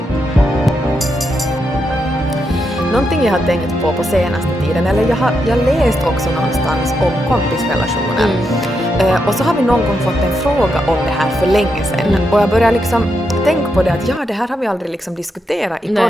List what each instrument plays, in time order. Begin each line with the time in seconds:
Already playing: felt piano G#5
0.08 analog synth bass C2, cello section C3, synth arpeggio sound C3, viola section D#3 C4, analog synth pad D#3 C4 C5, french horn section C4 D#4, violin section D#4 C5 D#5, taiko
0.25 analog synth bass C2, synth arpeggio sound D#3
0.38 analog synth bass C3, viola section D#3 C4, synth arpeggio sound G3, violin section D4 D5, felt piano A#5
0.55 analog synth bass C2, synth arpeggio sound C3, taiko
0.68 analog synth bass C2, viola section D#3 C4, violin section D#4 C5
0.85 analog synth bass C2
0.98 analog synth bass C2, synth arpeggio sound C3, viola section D#3 D4, violin section D4 D5 F5, taiko
1.14 analog synth bass C2, synth arpeggio sound C4
1.29 analog synth bass C2, synth arpeggio sound C3, viola section D#3 C4, french horn section C4 D#4, violin section D#4 C5 G5
1.45 analog synth bass C2
1.59 analog synth bass C3, viola section D#3 D4, synth arpeggio sound G3, violin section D4 D5
1.74 analog synth bass C2, synth arpeggio sound C3, taiko
1.90 analog synth bass C2, viola section D#3 C4, violin section D#4 C5, felt piano G6
2.04 analog synth bass C2, synth arpeggio sound C4
2.19 analog synth bass C2, synth arpeggio sound C3, viola section D#3 D4, violin section D4 D5
2.35 analog synth bass C3, synth arpeggio sound G3
2.49 cello section F2, analog synth bass F2, synth arpeggio sound F3, analog synth pad F3 F4, viola section G#3 C4, french horn section C4 F4, violin section G#4 C5 G#5, taiko
2.64 analog synth bass F2, synth arpeggio sound G#3
2.78 viola section F3 G#3, analog synth bass F3, synth arpeggio sound C4, violin section F4 G#4, felt piano D6
2.94 analog synth bass F2, synth arpeggio sound F3, taiko
3.09 analog synth bass F2, viola section G#3 C4, violin section G#4 C5
3.25 analog synth bass F2
3.39 analog synth bass F2, viola section F3 G#3, synth arpeggio sound F3, violin section F4 G#4 D#5, taiko
3.55 analog synth bass F2, synth arpeggio sound F4
3.67 analog synth bass F2, synth arpeggio sound F3, viola section G#3 C4, french horn section C4 F4, violin section G#4 C5 F5
3.85 analog synth bass F2
3.98 viola section F3 G#3, analog synth bass F3, synth arpeggio sound C4, violin section F4 G#4
4.14 analog synth bass F2, synth arpeggio sound F3, taiko
4.29 analog synth bass F2, viola section G#3 C4, violin section G#4 C5, taiko low-mid
4.44 analog synth bass F2, synth arpeggio sound F4, taiko mid
4.59 analog synth bass F2, viola section F3 G#3, synth arpeggio sound F3, violin section F4 G#4, taiko mid
4.75 analog synth bass F3, synth arpeggio sound C4, taiko low
4.89 analog synth bass C2, synth arpeggio sound C3, cello section C3, viola section D#3 C4, analog synth pad D#3 C4 C5, french horn section C4 D#4, violin section D#4 C5 D#5, taiko
5.05 analog synth bass C2, synth arpeggio sound D#3
5.19 analog synth bass C3, viola section D#3 C4, synth arpeggio sound G3, violin section D4 D5
5.35 analog synth bass C2, synth arpeggio sound C3, taiko
5.49 analog synth bass C2, viola section D#3 C4, violin section D#4 C5
5.65 analog synth bass C2
5.79 analog synth bass C2, synth arpeggio sound C3, viola section D#3 D4, violin section D4 D5 F5, felt piano C5 C6, taiko
5.94 analog synth bass C2, synth arpeggio sound C4
6.09 analog synth bass C2, synth arpeggio sound C3, viola section D#3 C4, french horn section C4 D#4, violin section D#4 C5 G5
6.23 analog synth bass C2
6.39 analog synth bass C3, viola section D#3 D4, synth arpeggio sound G3, violin section D4 D5
6.54 analog synth bass C2, synth arpeggio sound C3, taiko
6.70 analog synth bass C2, viola section D#3 C4, violin section D#4 C5
6.85 analog synth bass C2, synth arpeggio sound C4
6.99 analog synth bass C2, synth arpeggio sound C3, viola section D#3 D4, violin section D4 D5
7.14 analog synth bass C3, synth arpeggio sound G3
7.29 analog synth bass A#2, cello section A#2, viola section D3 C4, analog synth pad F3, synth arpeggio sound A#3, french horn section C4 D4, violin section F4 C5 A#5, taiko
7.45 analog synth bass A#2, synth arpeggio sound D4
7.59 viola section F3 A#3, analog synth bass A#3, violin section D4 A#4, synth arpeggio sound F4
7.74 analog synth bass A#2, synth arpeggio sound A#3, taiko
7.89 analog synth bass A#2, viola section D3 C4, violin section F4 C5
8.05 analog synth bass A#2
8.19 analog synth bass A#2, viola section F3 A#3, synth arpeggio sound A#3, violin section D4 A#4 D#5, taiko
8.35 analog synth bass A#2, synth arpeggio sound A#4
8.49 analog synth bass A#2, viola section D3 C4, synth arpeggio sound A#3, french horn section C4 D4, violin section F4 C5 F5
8.64 analog synth bass A#2
8.79 viola section F3 A#3, analog synth bass A#3, violin section D4 A#4, synth arpeggio sound F4
8.94 analog synth bass A#2, synth arpeggio sound A#3, taiko
9.09 analog synth bass A#2, viola section D3 C4, violin section F4 C5, felt piano D6
9.24 analog synth bass A#2, synth arpeggio sound A#4
9.38 analog synth bass A#2, viola section F3 A#3, synth arpeggio sound A#3, violin section D4 A#4
9.54 analog synth bass A#3, synth arpeggio sound F4
9.69 analog synth bass C2, synth arpeggio sound C3, cello section C3, viola section D#3 C4, analog synth pad D#3 C4 C5, french horn section C4 D#4, violin section D#4 C5 D#5, taiko
9.84 analog synth bass C2, synth arpeggio sound D#3
10.00 analog synth bass C3, viola section D#3 C4, synth arpeggio sound G3, violin section D4 D5
10.14 analog synth bass C2, synth arpeggio sound C3, taiko
10.29 analog synth bass C2, viola section D#3 C4, violin section D#4 C5
10.45 analog synth bass C2
10.59 analog synth bass C2, synth arpeggio sound C3, viola section D#3 D4, violin section D4 D5 F5, taiko
10.75 analog synth bass C2, synth arpeggio sound C4
10.89 analog synth bass C2, synth arpeggio sound C3, viola section D#3 C4, french horn section C4 D#4, violin section D#4 C5 G5
11.05 analog synth bass C2
11.19 analog synth bass C3, viola section D#3 D4, synth arpeggio sound G3, violin section D4 D5
11.34 analog synth bass C2, synth arpeggio sound C3, taiko
11.49 analog synth bass C2, viola section D#3 C4, violin section D#4 C5
11.64 analog synth bass C2, synth arpeggio sound C4
11.79 analog synth bass C2, synth arpeggio sound C3, viola section D#3 D4, violin section D4 D5
11.94 analog synth bass C3, synth arpeggio sound G3
12.09 analog synth bass F2, cello section F2, viola section F3 C4, synth arpeggio sound F3, analog synth pad G#3 F4, french horn section C4 G#4, violin section G#4 C5 F5, taiko
12.25 analog synth bass F2, synth arpeggio sound G#3
12.39 analog synth bass F3, viola section G#3, synth arpeggio sound C4, violin section F4 G#4
12.54 analog synth bass F2, synth arpeggio sound F3, taiko
12.69 analog synth bass F2, viola section F3 C4, violin section G#4 C5
12.84 analog synth bass F2
12.99 analog synth bass F2, synth arpeggio sound F3, viola section G#3, violin section F4 G#4, taiko
13.14 analog synth bass F2, synth arpeggio sound F4
13.29 analog synth bass F2, viola section F3 C4, synth arpeggio sound F3, french horn section C4 G#4, violin section G#4 C5, felt piano C5 C6
13.44 analog synth bass F2
13.58 analog synth bass F3, viola section G#3, synth arpeggio sound C4, violin section F4 G#4
13.73 analog synth bass F2, synth arpeggio sound F3, taiko
13.88 analog synth bass F2, viola section F3 C4, violin section G#4 C5, taiko mid
14.03 analog synth bass F2, synth arpeggio sound F4, taiko high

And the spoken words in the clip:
Någonting jag har tänkt på på senaste tiden, eller jag har jag läst också någonstans om kompisrelationer. Eh, och så har vi någon gång fått en fråga om det här för länge sedan. Och jag börjar liksom tänka på det att ja, det här har vi aldrig liksom diskuterat i Nej.